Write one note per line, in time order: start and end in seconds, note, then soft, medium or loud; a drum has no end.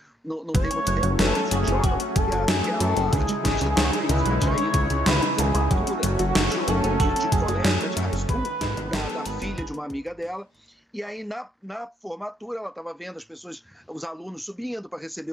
0.55 0.68 F#1 loud
0.55 0.68 F#3 loud
0.55 3.10 F#3 medium
0.55 0.63 F#3 medium
0.55 3.10 A3 medium
0.55 3.10 C#4 medium
0.55 1.15 C#5 loud
0.55 kick loud
0.55 closed hi-hat medium
0.71 0.84 C#4 medium
0.71 closed hi-hat soft
0.87 1.01 F#1 medium
0.87 1.00 F#3 medium
0.87 0.95 F#3 medium
0.87 closed hi-hat medium
1.03 1.17 F#1 medium
1.03 1.08 F#3 medium
1.03 1.16 F#4 medium
1.03 closed hi-hat soft
1.19 1.33 F#1 loud
1.19 1.35 F#3 medium
1.19 1.27 F#3 loud
1.19 1.49 A4 loud
1.19 snare loud
1.19 closed hi-hat medium
1.35 1.43 C#4 medium
1.35 1.51 A4 medium
1.35 closed hi-hat soft
1.51 1.65 F#1 medium
1.51 1.67 F#3 medium
1.51 1.56 F#4 medium
1.51 1.85 G#4 loud
1.51 closed hi-hat loud
1.68 1.81 F#1 medium
1.68 1.76 C#4 medium
1.68 1.81 C#4 medium
1.68 closed hi-hat soft
1.84 1.98 F#1 loud
1.84 1.97 F#3 loud
1.84 2.17 F#4 loud
1.84 1.92 F#4 medium
1.84 kick loud
1.84 closed hi-hat medium
2.00 2.13 C#4 medium
2.00 closed hi-hat soft
2.16 2.30 F#1 medium
2.16 2.24 F#3 medium
2.16 2.29 F#3 medium
2.16 2.48 A4 loud
2.16 kick loud
2.16 closed hi-hat medium
2.32 2.46 F#1 medium
2.32 2.37 F#3 medium
2.32 2.45 F#4 medium
2.32 closed hi-hat soft
2.48 2.62 F#2 loud
2.48 2.56 F#3 medium
2.48 2.64 F#3 medium
2.48 2.82 G#4 loud
2.48 snare loud
2.48 closed hi-hat medium
2.64 2.76 F#3 medium
2.64 2.80 A4 medium
2.64 closed hi-hat soft
2.80 2.94 F#2 medium
2.80 2.96 F#3 medium
2.80 2.93 A3 medium
2.80 3.12 A4 medium
2.80 closed hi-hat loud
2.97 3.10 F#1 medium
2.97 3.01 C#4 medium
2.97 3.10 C#4 medium
2.97 closed hi-hat soft
3.13 3.27 C#2 loud
3.13 3.21 C#3 medium
3.13 5.68 C#3 medium
3.13 3.26 D#3 loud
3.13 5.68 G#3 medium
3.13 5.68 D#4 medium
3.13 5.68 E4 medium
3.13 4.11 G#4 loud
3.13 kick loud
3.13 closed hi-hat medium
3.29 3.42 G#3 medium
3.29 closed hi-hat soft
3.45 3.59 G#1 medium
3.45 3.53 C#3 medium
3.45 3.58 D#3 medium
3.45 kick medium
3.45 snare medium
3.45 closed hi-hat medium
3.61 3.75 C#2 medium
3.61 3.66 C#3 medium
3.61 3.74 C#4 medium
3.61 closed hi-hat soft
3.77 3.91 C#2 loud
3.77 3.85 C#3 loud
3.77 3.93 D#3 medium
3.77 snare loud
3.77 closed hi-hat medium
3.93 4.01 G#3 medium
3.93 4.09 D#4 medium
3.93 closed hi-hat soft
4.09 4.23 C#2 medium
4.09 4.25 D#3 medium
4.09 4.14 C#4 medium
4.09 4.41 B4 loud
4.09 closed hi-hat loud
4.25 4.39 B1 medium
4.25 4.34 G#3 medium
4.25 4.39 G#3 medium
4.25 closed hi-hat soft
4.41 4.56 C#2 loud
4.41 4.55 D#3 loud
4.41 4.50 C#4 medium
4.41 5.08 C#5 loud
4.41 kick loud
4.41 closed hi-hat medium
4.58 4.71 G#3 medium
4.58 closed hi-hat soft
4.74 4.88 C#2 loud
4.74 4.82 C#3 medium
4.74 4.87 D#3 medium
4.74 kick loud
4.74 closed hi-hat medium
4.90 5.04 C#2 medium
4.90 4.95 C#3 medium
4.90 5.03 C#4 medium
4.90 closed hi-hat soft
5.06 5.20 C#2 loud
5.06 5.14 C#3 medium
5.06 5.22 D#3 medium
5.06 5.40 B4 loud
5.06 snare loud
5.06 closed hi-hat medium
5.22 5.34 C#3 medium
5.22 5.38 D#4 medium
5.22 closed hi-hat soft
5.38 5.52 C#2 medium
5.38 5.54 D#3 medium
5.38 5.51 E3 medium
5.38 5.72 G#4 medium
5.38 closed hi-hat medium
5.54 5.69 C#2 medium
5.54 5.59 G#3 medium
5.54 5.68 G#3 medium
5.54 closed hi-hat soft
5.71 5.85 F#1 loud
5.71 8.26 F#3 medium
5.71 5.84 F#3 loud
5.71 5.79 F#3 medium
5.71 8.26 A3 medium
5.71 8.26 C#4 medium
5.71 6.69 F#4 loud
5.71 kick loud
5.71 closed hi-hat medium
5.87 6.00 C#4 medium
5.87 closed hi-hat soft
6.03 6.17 F#1 loud
6.03 6.11 F#3 medium
6.03 6.16 F#3 medium
6.03 closed hi-hat medium
6.19 6.33 F#1 medium
6.19 6.24 F#3 medium
6.19 6.32 F#4 medium
6.19 closed hi-hat soft
6.35 6.49 F#1 loud
6.35 6.43 F#3 loud
6.35 6.51 F#3 medium
6.35 snare loud
6.35 closed hi-hat medium
6.51 6.60 C#4 medium
6.51 6.67 A4 medium
6.51 closed hi-hat soft
6.67 6.81 F#1 loud
6.67 6.83 F#3 medium
6.67 6.72 F#4 medium
6.67 6.99 A4 medium
6.67 closed hi-hat medium
6.84 6.98 F#1 medium
6.84 6.97 C#4 medium
6.84 6.92 C#4 medium
6.84 closed hi-hat soft
7.00 7.14 F#1 loud
7.00 7.13 F#3 loud
7.00 7.08 F#4 medium
7.00 7.30 A4 loud
7.00 kick loud
7.00 closed hi-hat medium
7.16 7.29 C#4 medium
7.16 closed hi-hat soft
7.32 7.46 F#1 loud
7.32 7.45 F#3 medium
7.32 7.40 F#3 medium
7.32 7.93 G#4 medium
7.32 kick loud
7.32 closed hi-hat loud
7.48 7.62 F#1 medium
7.48 7.53 F#3 medium
7.48 7.61 F#4 medium
7.48 closed hi-hat soft
7.64 7.78 F#2 loud
7.64 7.80 F#3 medium
7.64 7.73 F#3 medium
7.64 snare loud
7.64 closed hi-hat medium
7.80 7.93 F#3 medium
7.80 7.96 A4 medium
7.80 closed hi-hat soft
7.97 8.10 F#2 medium
7.97 8.12 F#3 medium
7.97 8.09 A3 medium
7.97 closed hi-hat medium
8.13 8.27 F#1 medium
8.13 8.26 C#4 medium
8.13 8.18 C#4 medium
8.13 closed hi-hat soft
8.29 8.43 G#1 loud
8.29 8.42 D#3 loud
8.29 10.84 D#3 medium
8.29 8.37 G#3 medium
8.29 10.84 B3 medium
8.29 8.95 B4 loud
8.29 kick loud
8.29 closed hi-hat medium
8.45 8.58 B3 medium
8.45 closed hi-hat soft
8.61 8.75 G#2 loud
8.61 8.74 D#3 medium
8.61 8.69 G#3 medium
8.61 kick medium
8.61 snare medium
8.61 closed hi-hat medium
8.77 8.91 G#1 medium
8.77 8.82 G#3 medium
8.77 8.90 D#4 medium
8.77 closed hi-hat soft
8.93 9.07 G#1 loud
8.93 9.09 D#3 medium
8.93 9.01 G#3 loud
8.93 9.27 A4 loud
8.93 snare loud
8.93 closed hi-hat medium
9.09 9.18 D#4 medium
9.09 9.25 G#4 medium
9.09 closed hi-hat soft
9.26 9.39 G#1 medium
9.26 9.41 D#3 medium
9.26 9.31 G#4 medium
9.26 10.22 B4 loud
9.26 closed hi-hat medium
9.42 9.56 F#1 medium
9.42 9.55 B3 medium
9.42 9.50 D#4 medium
9.42 closed hi-hat soft
9.58 9.72 G#1 loud
9.58 9.71 D#3 loud
9.58 9.66 G#4 medium
9.58 kick loud
9.58 closed hi-hat medium
9.74 9.87 B3 medium
9.74 closed hi-hat soft
9.90 10.04 D#2 medium
9.90 10.03 D#3 medium
9.90 9.98 G#3 medium
9.90 kick loud
9.90 closed hi-hat medium
10.06 10.20 G#1 medium
10.06 10.11 G#3 medium
10.06 10.19 D#4 medium
10.06 closed hi-hat soft
10.22 10.36 G#1 loud
10.22 10.38 D#3 medium
10.22 10.31 G#3 medium
10.22 snare loud
10.22 closed hi-hat medium
10.38 10.51 G#3 medium
10.38 10.54 G#4 medium
10.38 closed hi-hat soft
10.55 10.69 G#1 medium
10.55 10.70 D#3 medium
10.55 10.67 B3 medium
10.55 closed hi-hat medium
10.71 10.85 G#1 medium
10.71 10.84 B3 medium
10.71 10.76 D#4 medium
10.71 closed hi-hat soft